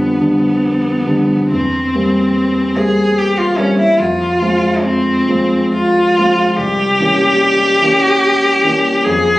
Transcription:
0.00 1.53 F2 soft
0.00 0.14 D3 soft
0.00 0.15 G3 soft
0.00 1.47 B3 medium
0.00 0.15 D4 soft
0.20 1.04 D3 soft
0.20 1.04 G3 soft
0.20 1.04 D4 soft
1.07 1.47 D3 soft
1.07 1.47 G3 soft
1.07 1.47 D4 soft
1.50 1.92 E2 soft
1.50 2.79 C4 medium
1.94 2.73 G3 soft
1.94 2.73 A#3 soft
1.94 2.73 C4 soft
2.76 3.55 G3 soft
2.76 3.55 A#3 soft
2.76 3.55 C4 soft
2.76 3.19 G#4 medium
3.18 3.40 G4 medium
3.38 3.60 F4 medium
3.58 3.97 G3 soft
3.58 3.97 A#3 soft
3.58 3.97 C4 soft
3.58 3.79 C#4 medium
3.79 4.01 E4 medium
3.99 4.40 F2 soft
3.99 4.85 F4 medium
4.41 5.24 F3 soft
4.41 5.25 G#3 soft
4.41 5.25 C4 soft
4.83 5.73 C4 medium
5.29 6.13 F3 soft
5.29 6.13 G#3 soft
5.29 6.13 C4 soft
5.74 6.58 F4 medium
6.18 6.54 F3 soft
6.18 6.55 G#3 soft
6.18 6.55 C4 soft
6.56 6.97 C2 medium
6.56 9.06 G4 medium
7.00 7.77 E3 soft
7.00 7.78 A#3 soft
7.00 7.78 C#4 soft
7.82 8.60 E3 soft
7.82 8.60 A#3 soft
7.82 8.60 C#4 soft
8.64 9.01 E3 soft
8.64 9.02 A#3 soft
8.64 9.02 C#4 soft
9.04 9.38 F2 medium
9.04 9.38 G#4 medium

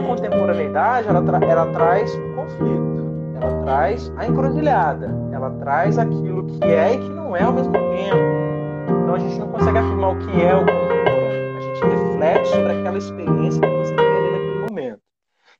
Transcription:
0.00 0.36 C3 soft
0.00 0.35 F3 soft
0.00 0.35 G#3 soft
0.00 0.35 G4 soft
0.00 0.33 C5 medium
0.32 1.05 G2 soft
0.32 1.43 D5 medium
1.09 1.78 D#3 soft
1.09 1.78 A#3 soft
1.09 1.78 G4 soft
1.42 1.80 C5 soft
1.79 3.09 G3 soft
1.79 3.42 A#4 medium
2.59 3.40 D#3 soft
2.59 3.41 A#3 soft
2.59 3.40 G4 soft
3.41 4.24 D#2 soft
3.41 5.84 D#5 medium
4.27 5.02 D#3 soft
4.27 5.02 A#3 soft
4.27 5.02 G4 soft
5.06 6.34 A#2 soft
5.84 6.60 D#3 soft
5.84 6.60 A#3 soft
5.84 6.60 G4 soft
6.62 7.37 G2 soft
6.62 7.75 D5 medium
7.39 8.09 F3 soft
7.39 8.09 A#3 soft
7.39 8.10 G4 soft
7.74 8.12 C5 medium
8.11 9.30 D3 soft
8.11 9.59 A#4 medium
8.87 9.56 F3 soft
8.87 9.56 A#3 soft
8.87 9.56 G4 soft
9.58 10.30 F2 medium
9.58 10.33 G4 medium
10.33 11.03 F3 soft
10.33 11.03 G#3 soft
10.33 11.04 G4 soft
10.50 10.69 G#4 medium
10.68 10.87 C5 medium
10.90 11.08 A#4 medium
11.06 12.24 C3 soft
11.06 11.81 C5 medium
11.82 12.50 F3 soft
11.82 12.50 G#3 soft
11.82 12.50 G4 soft
11.82 12.35 A#4 medium
12.35 12.53 C5 medium
12.52 13.24 G2 medium
12.52 13.62 D5 medium
13.26 13.95 D#3 soft
13.26 13.95 A#3 soft
13.26 13.95 G4 soft
13.63 13.99 C5 medium
13.98 14.68 G3 soft
13.98 14.68 A#4 medium

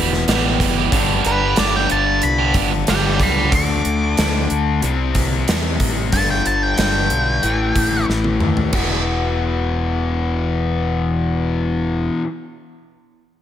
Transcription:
0.00 0.23 E1 medium
0.00 0.90 E2 medium
0.00 0.91 B2 medium
0.00 0.12 E3 medium
0.00 0.91 E3 medium
0.00 0.12 G3 medium
0.00 0.11 E4 medium
0.00 0.11 G4 medium
0.12 muted distorted electric guitar stroke soft
0.12 snare soft
0.28 0.57 A1 medium
0.28 0.90 E2 medium
0.28 0.91 B2 medium
0.28 0.77 E3 medium
0.28 0.76 G3 loud
0.28 0.76 E4 medium
0.28 0.75 G4 loud
0.28 snare loud
0.28 closed hi-hat medium
0.60 0.89 F#1 medium
0.60 kick medium
0.60 closed hi-hat medium
0.77 0.91 E3 medium
0.77 0.91 G3 medium
0.77 0.91 E4 medium
0.77 0.90 G4 medium
0.92 1.22 G1 medium
0.92 1.56 G2 medium
0.92 3.50 G2 medium
0.92 1.57 D3 medium
0.92 3.50 D3 medium
0.92 1.24 G3 medium
0.92 3.51 G3 medium
0.92 1.25 B3 medium
0.92 1.26 D4 medium
0.92 1.26 G4 medium
0.92 kick loud
0.92 closed hi-hat medium
1.24 1.54 G1 medium
1.24 1.42 G3 medium
1.24 1.41 B3 medium
1.24 1.41 D4 medium
1.24 1.40 G4 medium
1.24 1.57 B4 medium
1.24 closed hi-hat medium
1.41 1.57 G3 medium
1.41 1.57 B3 medium
1.41 1.57 D4 medium
1.41 1.58 G4 medium
1.56 1.87 G1 medium
1.56 2.22 G2 medium
1.56 2.22 D3 medium
1.56 1.88 G3 medium
1.56 1.89 B3 medium
1.56 1.89 D4 medium
1.56 1.90 G4 medium
1.56 1.74 D5 medium
1.56 snare loud
1.56 closed hi-hat medium
1.76 1.90 G5 medium
1.89 2.20 G1 medium
1.89 2.06 G3 medium
1.89 2.06 B3 medium
1.89 2.05 D4 medium
1.89 2.05 G4 medium
1.89 2.22 A5 medium
1.89 closed hi-hat medium
2.06 muted distorted electric guitar stroke soft
2.22 2.52 C2 medium
2.22 2.54 B5 medium
2.22 closed hi-hat medium
2.39 2.54 G3 medium
2.39 2.54 B3 medium
2.39 2.55 D4 medium
2.39 2.56 G4 medium
2.54 2.84 G1 medium
2.54 2.71 G3 medium
2.54 2.71 B3 medium
2.54 2.71 D4 medium
2.54 2.71 G4 medium
2.54 kick medium
2.54 closed hi-hat soft
2.72 muted distorted electric guitar stroke soft
2.87 3.17 G1 medium
2.87 3.51 G2 medium
2.87 3.51 D3 medium
2.87 3.38 G3 medium
2.87 3.37 B3 medium
2.87 3.37 D4 medium
2.87 3.36 G4 medium
2.87 3.21 D5 medium
2.87 3.20 B5 medium
2.87 snare loud
2.87 closed hi-hat medium
3.20 3.49 C#2 medium
3.20 3.51 B5 medium
3.20 3.53 D6 medium
3.20 kick medium
3.20 closed hi-hat soft
3.37 3.52 G3 medium
3.37 3.52 B3 medium
3.37 3.51 D4 medium
3.37 3.51 G4 medium
3.52 3.82 D2 medium
3.52 4.80 D3 medium
3.52 4.81 A3 medium
3.52 4.81 D4 medium
3.52 4.80 D6 loud
3.52 kick loud
3.52 closed hi-hat medium
3.85 4.15 D2 medium
3.85 closed hi-hat medium
4.17 4.48 D2 medium
4.17 snare loud
4.17 closed hi-hat medium
4.50 4.80 D2 medium
4.50 closed hi-hat medium
4.82 5.44 C2 medium
4.82 6.11 C3 medium
4.82 6.11 G3 medium
4.82 6.12 C4 medium
4.82 closed hi-hat medium
5.15 kick medium
5.15 closed hi-hat medium
5.48 5.78 E2 medium
5.48 snare loud
5.48 closed hi-hat medium
5.80 6.10 A1 medium
5.80 kick medium
5.80 closed hi-hat medium
6.12 6.42 G1 medium
6.12 7.41 G2 medium
6.12 7.42 D3 medium
6.12 7.43 G3 medium
6.12 6.29 A5 loud
6.12 kick loud
6.12 closed hi-hat medium
6.30 6.47 G5 medium
6.46 6.75 G1 medium
6.46 6.63 A5 medium
6.46 closed hi-hat medium
6.63 6.78 G5 medium
6.78 7.08 G1 medium
6.78 8.05 G5 medium
6.78 snare loud
6.78 closed hi-hat medium
7.10 7.40 B1 medium
7.10 closed hi-hat medium
7.43 7.73 A1 medium
7.43 8.72 A2 medium
7.43 8.73 E3 medium
7.43 8.73 A3 medium
7.43 closed hi-hat medium
7.76 8.06 A1 medium
7.76 kick medium
7.76 closed hi-hat soft
8.09 8.39 A1 medium
8.09 snare soft
8.24 high tom soft
8.40 8.71 D#2 medium
8.40 mid tom medium
8.57 floor tom medium
8.73 12.08 E1 medium
8.73 12.23 E2 medium
8.73 12.25 B2 medium
8.73 kick loud
8.73 crash medium
8.77 12.27 E3 medium

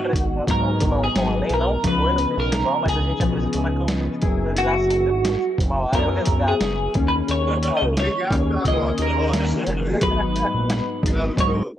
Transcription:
0.00 0.46 G#2 medium
0.00 0.46 F#3 medium
0.00 0.48 B3 medium
0.00 0.48 D#4 medium
0.00 0.51 F#4 medium
0.13 0.41 G#1 medium
0.13 kick medium
0.13 closed hi-hat medium
0.47 1.14 G#2 medium
0.47 0.83 G#2 medium
0.47 1.15 F#3 medium
0.47 1.17 B3 medium
0.47 1.17 D#4 medium
0.47 1.03 A#4 medium
0.47 kick medium
0.47 closed hi-hat medium
0.80 1.09 G#1 medium
0.80 kick medium
0.80 closed hi-hat medium
1.04 1.53 G#4 medium
1.15 1.43 G#1 medium
1.15 1.84 G#2 soft
1.15 1.84 F#3 medium
1.15 1.85 B3 medium
1.15 1.86 D#4 medium
1.15 snare medium
1.15 closed hi-hat medium
1.49 1.77 B1 medium
1.49 closed hi-hat medium
1.54 1.87 A#4 medium
1.83 2.26 C#2 loud
1.83 3.19 C#3 medium
1.83 3.20 F3 medium
1.83 3.21 B3 medium
1.83 3.20 D#4 medium
1.83 kick loud
1.83 closed hi-hat medium
1.88 2.40 B4 loud
2.18 closed hi-hat medium
2.37 2.64 B1 medium
2.37 2.89 A#4 medium
2.52 snare loud
2.52 closed hi-hat medium
2.86 3.13 C#2 loud
2.86 3.86 G#4 medium
2.86 kick medium
2.86 closed hi-hat medium
3.20 3.47 B1 medium
3.20 3.86 C#3 medium
3.20 3.87 F3 medium
3.20 3.89 B3 medium
3.20 3.89 D#4 medium
3.20 kick medium
3.20 closed hi-hat medium
3.53 4.09 C#2 medium
3.53 closed hi-hat medium
3.88 4.22 C#3 medium
3.88 4.23 F3 medium
3.88 4.23 B3 medium
3.88 4.23 D#4 medium
3.88 snare medium
3.88 closed hi-hat medium
4.22 5.11 F#1 loud
4.22 5.92 F#3 medium
4.22 5.93 B3 medium
4.22 5.93 E4 medium
4.22 5.94 G#4 medium
4.22 kick loud
4.22 closed hi-hat medium
4.57 5.56 F#4 loud
4.57 closed hi-hat medium
4.90 closed hi-hat medium
5.10 5.37 G#1 medium
5.25 snare loud
5.25 closed hi-hat medium
5.58 5.86 F#1 loud
5.58 kick medium
5.58 closed hi-hat medium
5.93 6.20 F#2 medium
5.93 6.95 F#3 medium
5.93 6.96 B3 medium
5.93 6.96 E4 medium
5.93 6.94 G#4 medium
5.93 6.48 A#4 medium
5.93 kick medium
5.93 closed hi-hat medium
6.25 6.54 F#2 medium
6.25 kick medium
6.25 closed hi-hat medium
6.48 6.93 G#4 medium
6.61 6.88 F#1 medium
6.61 snare medium
6.61 closed hi-hat medium
6.94 7.23 D#2 loud
6.94 8.35 D#3 soft
6.94 8.31 A#3 medium
6.94 8.30 C#4 medium
6.94 8.30 G#4 medium
6.94 kick loud
6.94 closed hi-hat medium
7.08 7.14 B4 medium
7.28 7.71 D#2 loud
7.28 7.76 C#5 medium
7.28 closed hi-hat medium
7.63 closed hi-hat medium
7.77 7.83 D#5 medium
7.82 8.09 C#2 medium
7.97 8.68 C#5 medium
7.97 snare loud
7.97 closed hi-hat medium
8.31 8.58 D#2 loud
8.31 8.64 A#3 soft
8.31 8.64 C#4 soft
8.31 8.65 G#4 soft
8.31 kick medium
8.31 closed hi-hat medium
8.65 8.92 C#2 medium
8.65 9.32 D#3 medium
8.65 9.33 A#3 medium
8.65 9.33 C#4 medium
8.65 9.35 G#4 medium
8.65 9.02 D#5 medium
8.65 kick medium
8.65 closed hi-hat medium
8.98 9.54 D#2 medium
8.98 closed hi-hat medium
9.02 9.65 A#4 medium
9.33 10.01 D#3 medium
9.33 10.01 A#3 medium
9.33 10.02 C#4 medium
9.33 10.04 G#4 medium
9.33 snare medium
9.33 closed hi-hat medium
9.67 9.95 F#1 medium
9.67 closed hi-hat medium
10.01 10.44 G#1 medium
10.01 11.03 G#2 medium
10.01 11.04 F#3 medium
10.01 11.04 B3 medium
10.01 11.02 D#4 medium
10.01 11.00 B4 loud
10.01 kick loud
10.01 closed hi-hat medium
10.36 closed hi-hat medium
10.54 10.82 A#1 medium
10.70 snare loud
10.70 closed hi-hat medium
11.03 11.31 G#1 medium
11.03 11.36 F#3 soft
11.03 11.37 B3 soft
11.03 11.37 D#4 soft
11.03 kick medium
11.03 closed hi-hat medium
11.36 11.63 G#2 medium
11.36 11.63 G#2 loud
11.36 11.63 F#3 medium
11.36 11.63 B3 medium
11.36 11.63 D#4 medium
11.36 kick medium
11.36 closed hi-hat medium
11.40 11.49 C#5 medium

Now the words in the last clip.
apresentação do Não Vão Além não foi no festival, mas a gente apresentou na campanha de popularização depois. falei, uma hora eu resgato o que o Bruno falou. Obrigado né? pela nota, ótimo. Obrigado, Bruno.